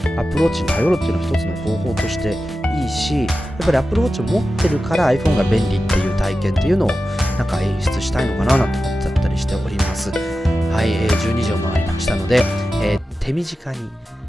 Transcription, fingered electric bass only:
X:1
M:4/4
L:1/16
Q:"Swing 16ths" 1/4=92
K:G
V:1 name="Fingered electric bass" clef=bass
E,,6 E,,3 z G,,4 z2 | D,,6 D,,3 z A,,6 | G,,,4 G,,,4 G,,,4 B,,,2 G,,,2 | C,,3 C,, C,,4 C,,8 |
E,,4 E,,4 E,,4 G,,2 A,,,2 |]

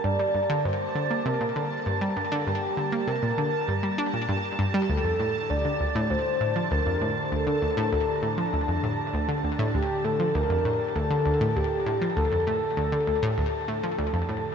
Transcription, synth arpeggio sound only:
X:1
M:4/4
L:1/16
Q:1/4=99
K:Dphr
V:1 name="Synth arpeggio sound" clef=bass
G,, G, G,, D, G,, z D, B, C, B,, D, z G,, G, G,, D, | G,, z D, B, C, B,, D, z G,, G, D B,, G,, z G,, G, | D,, F,, A,, z D,, D, D,, A,, D,, z A,, F, D,, F,, A,, z | D,, D, D,, A,, D,, z A,, F, D,, F,, A,, z D,, D, D,, A,, |
D,, z A,, F, D,, F,, A,, z D,, D, D,, A,, D,, z A,, F, | D,, F,, A,, z D,, D, D,, A,, D,, z A,, F, D,, F,, A,, z |]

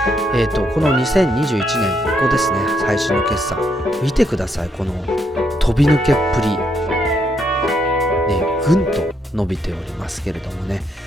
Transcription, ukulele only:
X:1
M:4/4
L:1/8
Q:"Swing" 1/4=79
K:A
V:1 name="Ukulele"
[EGAc] [EGA] [Ec]3 [EGA] [EGAc] [EGA] | [FABd] [FAB] [FABd]3 [FAB] [FABd] [FAB] | [EABd] [EAB] [EABd]2 [EGBd] [EGd] [EGBd] [EGd] |]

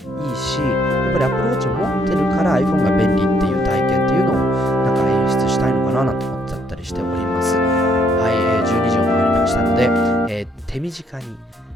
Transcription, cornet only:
X:1
M:4/4
L:1/8
Q:1/4=70
K:Cmix
V:1 name="Cornet"
c3 A G2 G2 | G2 E4- E z | A3 e d e f2 |]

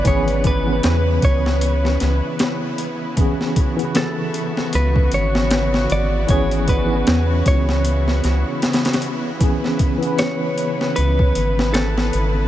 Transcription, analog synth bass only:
X:1
M:4/4
L:1/8
Q:"Swing 16ths" 1/4=77
K:C#m
V:1 name="Analog synth bass" clef=bass
G,,,2 E,, C,,2 C,, z2 | z4 C,, G,,,2 G,,, | G,,,2 E,, C,,2 C,, z2 | z4 C,, G,,,2 G,,, |]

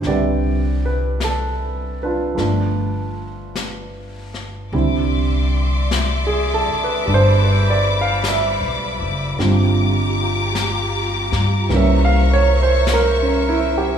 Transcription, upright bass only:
X:1
M:4/4
L:1/8
Q:"Swing" 1/4=51
K:C
V:1 name="Upright bass" clef=bass
C,,4 G,,,4 | C,,3 z G,,,2- (3G,,, B,,, ^F,,, | G,,,3 G,, C,,4 |]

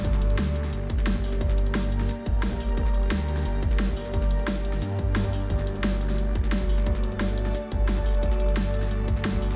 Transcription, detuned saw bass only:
X:1
M:4/4
L:1/8
Q:1/4=176
K:Gm
V:1 name="Detuned saw bass" clef=bass
G,,,2 D,,2 G,,,4- | G,,,4 z G,,, B,,,2 | G,,,2 D,,2 G,,,4- | G,,,4 G,,4 |
G,,,2 G,,,2 G,,,4- | G,,,4 z G,,, G,,,2 | G,,,2 G,,,2 G,,,4 |]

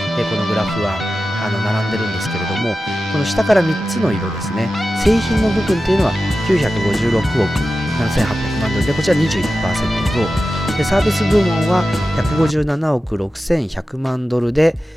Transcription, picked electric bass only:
X:1
M:4/4
L:1/8
Q:1/4=96
K:Em
V:1 name="Picked electric bass" clef=bass
z8 | z8 | E,,, F,,, E,,, G,,, A,,,2 G,,, E,,, | D,, E,,, C,,2 G,,,2 A,,,2 |
E,,, F,,, E,,, G,,, A,,,2 G,,, E,,, |]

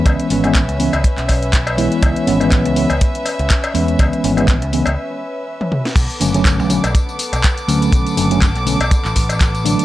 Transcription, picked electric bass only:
X:1
M:4/4
L:1/16
Q:"Swing 16ths" 1/4=122
K:Bdor
V:1 name="Picked electric bass" clef=bass
C,, z G,,,3 C,,2 C,, z B,,, B,,,4- B,,, z | C,, z G,,,3 C,,2 C,, z3 C,, z2 E,,2 | C,, z G,,,3 C,,2 C,, z8 | B,,, z F,,,3 B,,,2 B,,, z3 B,,, z2 D,,2 |
B,,, z F,,,3 B,,,2 B,,, z A,,, A,,,4- A,,, z |]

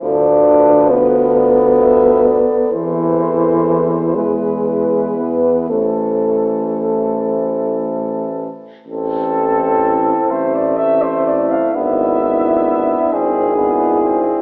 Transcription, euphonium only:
X:1
M:6/8
L:1/8
Q:3/8=42
K:Am
V:1 name="Euphonium"
D2 B,4 | E,3 ^G,2 B, | A,4- A, z | z C3 C2 |
D D3 D2 |]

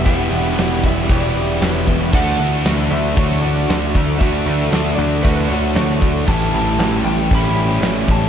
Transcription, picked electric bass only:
X:1
M:4/4
L:1/8
Q:1/4=116
K:D
V:1 name="Picked electric bass" clef=bass
E,,, E,,, E,,, E,,, E,,, E,,, E,,, E,,, | D,, D,, D,, D,, D,,2 D,, D,, | D,, D,, D,, D,, D,, D,, D,, D,, | A,,, A,,, A,,, A,,, A,,,2 A,,, A,,, |]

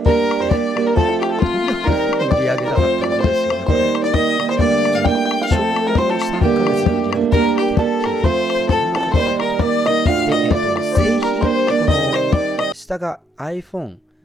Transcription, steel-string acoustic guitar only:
X:1
M:2/4
L:1/8
Q:"Swing" 1/4=132
K:Gm
V:1 name="Steel-string acoustic guitar"
[G,B,DG]2 [G,B,DG] [G,B,DG] | [F,A,CF]2 [F,A,CF]2 | [E,G,CE]2 [E,G,CE]2 | [F,A,CF]2 [F,A,CF] [F,A,CF] |
[E,G,B,E]2 [E,G,B,E] [E,G,B,E] | [G,,D,G,A,B,D]2 [G,A,B,D]2 | [F,A,CF]2 [F,A,CF]2 | [G,,D,G,A,B,D]2 [G,A,B,D] [G,A,B,D] |
[G,B,DG]2 [G,B,DG]2 | [F,A,CF]2 [F,A,CF] [F,A,CF] | [E,G,B,E]2 [E,G,B,E] [E,G,B,E] | [D,,A,,D,A,DF]2 [D,A,DF]2 |
[G,B,DG]2 [G,B,DG] [G,B,DG] | [C,E,G,CE]2 [E,G,CE] [E,G,CE] |]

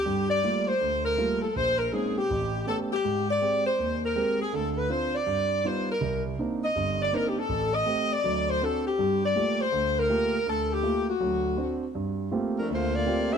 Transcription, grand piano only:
X:1
M:4/4
L:1/8
Q:"Swing" 1/4=162
K:Gm
V:1 name="Grand piano"
[G,,G,]2 [G,A,B,F] z D,,2 [G,A,B,F] z | B,,,2 [_A,B,C_DE] z =A,,,2 [=A,=B,^CG] z | _A,,2 [_A,CG] z E,,2 [A,CG] z | [D,,D,]2 [CDF] z G,,2 [G,=B,EF] z |
C,,2 [B,CDE] z [G,,,G,,]2 [B,CDE] z | A,,,2 [A,CG] z [D,,^F,]2 [CD^F] z | [G,,G,]2 [A,B,FG] z [D,,D,]2 [A,B,FG] z | D,,2 [A,B,FG] z [D,,^F,]2 [CD^F] z |
G,,2 [A,B,CFG] z D,,2 [A,B,CFG] z |]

